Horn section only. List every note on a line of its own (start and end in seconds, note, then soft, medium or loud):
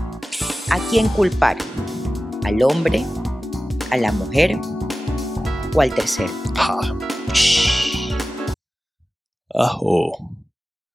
0.40 0.51 D4 medium
0.40 0.50 G4 medium
0.40 0.50 A4 medium
0.40 0.51 D5 medium
0.77 0.96 D4 medium
0.77 0.95 G4 medium
0.77 0.95 A4 medium
0.77 0.96 D5 medium
5.45 5.63 E4 medium
5.45 5.63 F#4 medium
5.45 5.63 A#4 medium
5.45 5.63 E5 loud
5.90 6.01 E4 medium
5.90 6.00 F#4 medium
5.90 6.00 A#4 medium
5.90 6.01 E5 medium
6.17 6.28 E4 medium
6.17 6.28 F#4 medium
6.17 6.28 A#4 medium
6.17 6.28 E5 medium
7.00 7.11 E4 medium
7.00 7.10 F#4 medium
7.00 7.11 A#4 medium
7.00 7.11 E5 medium
7.27 7.38 E4 medium
7.27 7.38 F#4 medium
7.27 7.38 A#4 medium
7.27 7.38 E5 medium
7.55 7.66 E4 medium
7.55 7.65 F#4 medium
7.55 7.66 A#4 medium
7.55 7.66 E5 medium
7.65 7.83 C#4 medium
7.65 7.83 D4 loud
7.65 7.83 A4 medium
7.65 7.83 C#5 loud
8.10 8.21 C#4 medium
8.10 8.20 D4 medium
8.10 8.21 A4 medium
8.10 8.21 C#5 medium
8.37 8.48 C#4 medium
8.37 8.48 D4 medium
8.37 8.48 A4 medium
8.37 8.48 C#5 medium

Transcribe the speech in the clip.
¿a quién culpar? ¿Al hombre? ¿A la mujer? ¿O al tercero? Ah. Ajo.